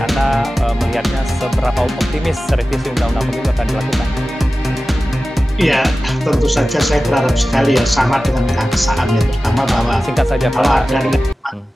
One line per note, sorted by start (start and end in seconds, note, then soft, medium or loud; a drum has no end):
0.00 0.55 D3 medium
0.00 2.45 F3 medium
0.00 0.55 A#3 medium
0.00 2.45 F4 medium
0.00 0.55 A#4 medium
0.09 0.29 A#1 loud
0.09 0.18 D3 medium
0.09 kick loud
0.09 snare loud
0.09 closed hi-hat medium
0.21 closed hi-hat soft
0.33 0.42 A#2 medium
0.33 0.43 A#2 medium
0.33 closed hi-hat soft
0.45 0.54 D4 medium
0.45 closed hi-hat soft
0.57 0.67 F1 loud
0.57 0.62 C3 loud
0.57 6.29 C3 medium
0.57 2.47 G#3 medium
0.57 2.47 G#4 medium
0.57 kick loud
0.57 closed hi-hat medium
0.69 closed hi-hat soft
0.81 0.91 F2 loud
0.81 0.92 C3 loud
0.81 closed hi-hat medium
0.93 0.98 C3 loud
0.93 closed hi-hat soft
1.05 1.25 F1 loud
1.05 1.14 F3 medium
1.05 kick loud
1.05 snare loud
1.05 closed hi-hat medium
1.17 closed hi-hat soft
1.29 1.39 F2 loud
1.29 1.38 C3 medium
1.29 closed hi-hat medium
1.41 1.50 F4 medium
1.41 closed hi-hat soft
1.53 1.63 F1 loud
1.53 1.58 C3 medium
1.53 kick loud
1.53 closed hi-hat medium
1.65 closed hi-hat soft
1.77 1.87 F2 loud
1.77 1.87 C3 loud
1.77 closed hi-hat medium
1.89 1.94 C3 loud
1.89 snare soft
1.89 closed hi-hat soft
2.01 2.11 F1 medium
2.01 2.10 F3 medium
2.01 kick loud
2.01 snare loud
2.01 closed hi-hat medium
2.13 closed hi-hat soft
2.25 2.35 F2 loud
2.25 2.34 C3 medium
2.25 closed hi-hat soft
2.37 2.46 F4 medium
2.37 closed hi-hat soft
2.49 2.59 C2 loud
2.49 2.54 C3 loud
2.49 6.29 D#3 medium
2.49 6.29 G3 medium
2.49 6.29 D#4 medium
2.49 6.29 G4 medium
2.49 kick loud
2.49 closed hi-hat medium
2.61 closed hi-hat soft
2.73 2.84 C3 loud
2.73 2.83 C3 loud
2.73 closed hi-hat medium
2.85 2.90 C3 loud
2.85 closed hi-hat soft
2.97 3.17 C2 loud
2.97 3.06 D#3 medium
2.97 kick loud
2.97 snare loud
2.97 closed hi-hat medium
3.09 closed hi-hat soft
3.21 3.31 C3 medium
3.21 3.30 C3 medium
3.21 closed hi-hat medium
3.33 3.42 D#4 medium
3.33 closed hi-hat soft
3.45 3.65 C2 loud
3.45 3.50 C3 medium
3.45 kick loud
3.45 closed hi-hat medium
3.57 closed hi-hat soft
3.69 3.80 C3 loud
3.69 3.88 C3 medium
3.69 closed hi-hat medium
3.81 3.86 C3 loud
3.81 closed hi-hat soft
3.93 4.13 C2 loud
3.93 4.02 D#3 medium
3.93 kick loud
3.93 snare loud
3.93 closed hi-hat medium
4.05 closed hi-hat soft
4.17 4.26 C3 medium
4.17 4.27 C3 medium
4.17 closed hi-hat soft
4.29 4.38 D#4 medium
4.29 closed hi-hat soft
4.41 4.51 C2 loud
4.41 4.46 C3 loud
4.41 kick loud
4.41 closed hi-hat medium
4.53 closed hi-hat soft
4.65 4.76 C3 loud
4.65 4.75 C3 loud
4.65 closed hi-hat medium
4.77 4.82 C3 loud
4.77 closed hi-hat soft
4.89 5.09 C2 loud
4.89 4.98 D#3 medium
4.89 kick loud
4.89 snare loud
4.89 closed hi-hat medium
5.01 closed hi-hat soft
5.13 5.23 C3 medium
5.13 5.22 C3 medium
5.13 closed hi-hat medium
5.25 5.34 D#4 medium
5.25 closed hi-hat soft
5.37 5.47 C2 loud
5.37 5.42 C3 medium
5.37 kick loud
5.37 closed hi-hat medium
5.49 closed hi-hat soft
5.61 5.71 C3 loud
5.61 5.72 C3 loud
5.61 closed hi-hat medium
5.73 5.78 C3 loud
5.73 snare soft
5.73 closed hi-hat soft
5.85 5.95 C2 loud
5.85 5.94 D#3 medium
5.85 kick loud
5.85 snare loud
5.85 closed hi-hat medium
5.97 closed hi-hat soft
6.09 6.28 C3 medium
6.09 6.18 C3 medium
6.09 closed hi-hat soft
6.21 6.30 D#4 medium
6.21 closed hi-hat soft
6.33 6.43 A#1 loud
6.33 6.38 A#2 loud
6.33 8.23 D3 medium
6.33 10.13 F3 medium
6.33 8.23 A#3 medium
6.33 10.13 F4 medium
6.33 6.55 A#4 loud
6.33 8.23 A#4 medium
6.33 kick loud
6.33 closed hi-hat medium
6.45 closed hi-hat soft
6.57 6.67 A#2 loud
6.57 6.68 A#2 loud
6.57 7.06 A#4 loud
6.57 closed hi-hat medium
6.69 6.74 A#2 loud
6.69 closed hi-hat soft
6.81 7.01 A#1 loud
6.81 6.90 D3 medium
6.81 kick loud
6.81 snare loud
6.81 clap medium
6.81 closed hi-hat medium
6.93 closed hi-hat soft
7.05 7.15 A#2 medium
7.05 7.14 A#2 medium
7.05 7.29 C5 loud
7.05 closed hi-hat medium
7.17 7.26 D4 medium
7.17 closed hi-hat soft
7.29 7.49 A#1 loud
7.29 7.34 A#2 loud
7.29 7.99 D5 loud
7.29 kick loud
7.29 closed hi-hat medium
7.41 closed hi-hat soft
7.53 7.64 A#2 loud
7.53 7.73 A#2 medium
7.53 closed hi-hat medium
7.65 7.70 A#2 loud
7.65 closed hi-hat soft
7.77 7.97 A#1 loud
7.77 7.86 D3 medium
7.77 kick loud
7.77 snare loud
7.77 clap medium
7.77 closed hi-hat medium
7.89 closed hi-hat soft
8.01 8.10 A#2 medium
8.01 8.11 A#2 medium
8.01 8.25 D5 loud
8.01 closed hi-hat soft
8.13 8.22 D4 medium
8.13 closed hi-hat soft
8.25 8.35 F1 loud
8.25 8.30 C3 loud
8.25 11.33 C3 medium
8.25 10.15 G#3 medium
8.25 10.15 G#4 medium
8.25 8.99 C5 loud
8.25 kick loud
8.25 closed hi-hat medium
8.37 closed hi-hat soft
8.49 8.59 F2 loud
8.49 8.60 C3 loud
8.49 closed hi-hat medium
8.61 8.66 C3 loud
8.61 closed hi-hat soft
8.73 8.93 F1 loud
8.73 8.82 F3 medium
8.73 kick loud
8.73 snare loud
8.73 clap medium
8.73 closed hi-hat medium
8.85 closed hi-hat soft
8.97 9.07 F2 loud
8.97 9.06 C3 medium
8.97 9.65 G#4 medium
8.97 closed hi-hat medium
9.09 9.18 F4 medium
9.09 closed hi-hat soft
9.21 9.31 F1 loud
9.21 9.26 C3 loud
9.21 kick loud
9.21 closed hi-hat medium
9.33 closed hi-hat soft
9.45 9.55 F2 loud
9.45 9.56 C3 loud
9.45 closed hi-hat medium
9.57 9.62 C3 loud
9.57 snare soft
9.57 closed hi-hat soft
9.69 9.79 F1 medium
9.69 9.78 F3 medium
9.69 kick loud
9.69 snare loud
9.69 clap medium
9.69 closed hi-hat medium
9.81 closed hi-hat soft
9.93 10.03 F2 loud
9.93 10.02 C3 medium
9.93 10.17 G#4 medium
9.93 closed hi-hat soft
10.05 10.14 F4 medium
10.05 closed hi-hat soft
10.17 10.27 C2 loud
10.17 10.22 C3 loud
10.17 11.33 D#3 medium
10.17 11.33 G3 medium
10.17 11.33 D#4 medium
10.17 11.33 G4 medium
10.17 10.40 A#4 loud
10.17 kick loud
10.17 closed hi-hat medium
10.29 closed hi-hat soft
10.41 10.52 C3 loud
10.41 10.51 C3 loud
10.41 10.90 A#4 loud
10.41 closed hi-hat medium
10.53 10.58 C3 loud
10.53 closed hi-hat soft
10.65 10.85 C2 loud
10.65 10.74 D#3 medium
10.65 kick loud
10.65 snare loud
10.65 clap medium
10.65 closed hi-hat medium
10.77 closed hi-hat soft
10.89 10.98 C3 medium
10.89 10.99 C3 medium
10.89 11.13 C5 loud
10.89 closed hi-hat medium
11.01 11.10 D#4 medium
11.01 closed hi-hat soft
11.13 11.33 C2 loud
11.13 11.18 C3 loud
11.13 11.33 G4 loud
11.13 kick loud
11.13 closed hi-hat medium
11.25 closed hi-hat soft